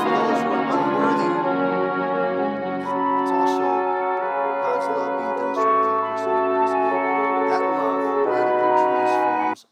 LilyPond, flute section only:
\new Staff \with { instrumentName = "Flute section" } { \time 6/8 \key fis \major \tempo 4. = 88 r2. | r2. | \key fis \minor b''4 a''8 gis''4 fis''8 | eis''2~ eis''8 r8 |
cis'''4 b''8 a''4 gis''8 | fis''2~ fis''8 r8 | \key ces \lydian b''4 bes''8 aes''4 fis''8 | }